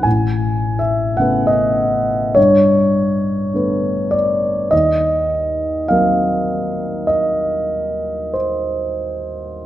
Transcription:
<<
  \new Staff \with { instrumentName = "Grand piano" } { \time 4/4 \key ees \mixolydian \tempo 4 = 51 \tuplet 3/2 { aes''4 e''8 } ges''16 ees''8. des''4. d''8 | ees''4 f''4 ees''4 c''4 | }
  \new Staff \with { instrumentName = "Grand piano" } { \time 4/4 \key ees \mixolydian a,,4 <cis a b b'>4 g,4 <d a b b'>4 | ees,4 <ges bes c' bes'>2. | }
>>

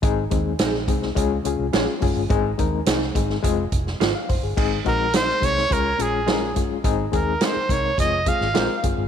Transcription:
<<
  \new Staff \with { instrumentName = "Trumpet" } { \time 4/4 \key aes \mixolydian \tempo 4 = 106 r1 | r1 | r8 bes'8 c''8 des''8 bes'8 aes'4 r8 | r8 bes'8 c''8 des''8 ees''8 f''4 r8 | }
  \new Staff \with { instrumentName = "Clean electric guitar" } { \time 4/4 \key aes \mixolydian r4 <ees' aes' c''>8 r4. <f' aes' des''>8 r8 | r4 <ees' aes' c''>8 r4. <f' aes' c''>8 r8 | r4 <ees' aes' c''>8 r4. <f' aes' des''>8 r8 | r4 <ees' aes' c''>8 r4. <f' aes' c''>8 r8 | }
  \new Staff \with { instrumentName = "Reed electric piano" } { \time 4/4 \key aes \mixolydian << { r1 | r2. r16 f''16 c''16 aes'16~ | aes'16 r2. r8. | r1 | } \\ { <aes c' ees' aes'>8 <aes c' ees' aes'>8 <aes c' ees' aes'>8 <aes c' ees' aes'>8 <aes des' f' aes'>8 <aes des' f' aes'>8 <aes des' f' aes'>8 <aes des' f' aes'>8 | <aes c' ees' aes'>8 <aes c' ees' bes'>8 <aes c' ees' aes'>8 <aes c' ees' aes'>8 <aes c' f' aes'>8 r4. | <aes c' ees' aes'>8 <aes c' ees' ges'>8 <aes c' ees' ges'>8 <aes c' ees' aes'>8 <aes des' f' aes'>8 <aes des' f' aes'>8 <aes des' f' bes'>8 <aes des' f' aes'>8 | <aes c' ees' aes'>8 <aes c' ees' aes'>8 <aes c' ees' bes'>8 <aes c' ees' bes'>8 <aes c' f' aes'>8 <aes c' f' aes'>8 <aes c' f' bes'>8 <aes c' f' aes'>8 | } >> }
  \new Staff \with { instrumentName = "Fingered electric bass" } { \clef bass \time 4/4 \key aes \mixolydian aes,,8 ees,8 bes,,8 c,8 des,8 des,16 c,16 bes,,16 r16 ges,,16 g,,16 | aes,,8 ees,8 c,8 aes,,8 f,,8 f,,8 aes,,16 r16 ges,,16 g,,16 | aes,,8 bes,,4 c,8 des,8 bes,,4 g,,8 | aes,,8 ees,8 r8 c,8 f,,8. aes,,16 bes,,16 r16 ges,,16 g,,16 | }
  \new DrumStaff \with { instrumentName = "Drums" } \drummode { \time 4/4 <hh bd>8 <hh bd>8 <hh sn>16 sn16 <hh bd>16 sn16 <hh bd>8 hh8 <hh sn>8 <hho bd>8 | <hh bd>8 <hh bd>8 <hh sn>16 sn16 <hh bd>16 sn16 <hh bd>8 <hh bd>16 sn16 <hh sn>8 <hho bd>8 | <cymc bd>8 <hh bd>8 <hh sn>16 sn16 <hh bd>16 sn16 <hh bd>8 hh8 <hh sn>8 <hh bd>8 | <hh bd>8 <hh bd>8 <hh sn>8 <hh bd>8 <hh bd>8 <hh bd>16 sn16 <hh sn>8 <hh bd>8 | }
>>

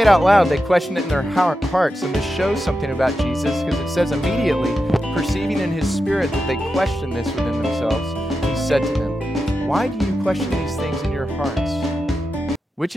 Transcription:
<<
  \new Staff \with { instrumentName = "Clean electric guitar" } { \time 4/4 \key e \minor \tempo 4 = 115 << { c''16 d''16 e''2. r8 | g'8 b'4. d''8 e''8 d''4 | e''8 c''4 b'4 r4. | g'8 b'4. d''8 e''8 d''4 |
e''8 c''4 b'4 r4. | b'8 d''4. e''4. r8 | } \\ { a'16 b'16 c''4. r2 | e'8 g'4. b'8 c''8 b'4 | c''8 a'4 g'4 r4. | e'8 g'4. b'8 c''8 b'4 |
c''8 a'4 g'4 r4. | g'8 b'4. b'4. r8 | } >> }
  \new Staff \with { instrumentName = "Tine electric piano" } { \time 4/4 \key e \minor e'16 d'8 e'8 fis'8 e'8 d'8 e'8 d'8 fis'16 | e'8 a'8 g'8 e'8 d'8 d'8 e'8 d'8 | e'16 c'8 d'8 e'8 d'8 d'8 e'8 d'8 e'16 | e'8 a'8 g'8 e'8 d'8 d'8 e'8 e'8 |
e'16 c'8 d'8 e'8 d'8 d'8 e'8 d'8 b16 | e'8 a'8 g'8 e'8 d'8 d'8 e'8 d'8 | }
  \new Staff \with { instrumentName = "Steel-string acoustic guitar" } { \time 4/4 \key e \minor <e c'>8 <c' e'>8 r8 <c' e'>8 <g b>8 <b d'>8 r8 <b d'>8 | <b d'>8 <b d'>8 r8 <b d'>8 r8 d'8 r8 <b d'>8 | <e c' e'>8 e'8 r8 <c' e'>8 <b d' g'>8 <d' g'>8 r8 <d' g'>8 | <b d' g'>8 <d' g'>8 r8 <d' g'>8 r8 <d' g'>8 r8 g'8 |
<e c'>8 <c' e'>8 r8 <c' e'>8 <g b d'>8 <b d'>8 r8 <b d'>8 | <g b d'>8 <b d'>8 r8 <b d'>8 r8 <b d'>8 r8 <b d'>8 | }
  \new Staff \with { instrumentName = "Fingered electric bass" } { \clef bass \time 4/4 \key e \minor a,,8 e,8 r4 g,,8 r4. | e,,4 e,,4 e,4 e,8 gis,,8 | a,,4 a,,4 g,,4 g,8 f,,8 | e,,4 e,,4 e,4 e,8 e,,8 |
a,,4 a,,4 g,,4 g,8 g,,8 | e,,4 e,,4 e,4 e,8 e,,8 | }
  \new DrumStaff \with { instrumentName = "Drums" } \drummode { \time 4/4 <bd sn>8. sn16 bd8. sn16 bd8 sn8 <bd sn>8. sn16 | <cymc bd sn>8 sn16 sn16 bd8. sn16 bd8 sn8 <bd sn>8. sn16 | <bd sn>8. sn16 bd8. sn16 bd8 sn8 <bd sn>8. sn16 | <bd sn>8. sn16 bd8. sn16 bd16 sn16 sn8 <bd sn>8. sn16 |
<bd sn>8. sn16 bd8. sn16 bd8 sn8 <bd sn>8. sn16 | <bd sn>8 sn16 sn16 bd8. sn16 bd8 sn8 <bd sn>8. sn16 | }
>>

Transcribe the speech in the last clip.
it out loud, they question it in their hearts. And this shows something about Jesus because it says immediately, perceiving in his spirit that they question this within themselves, he said to them, Why do you question these things in your hearts? Which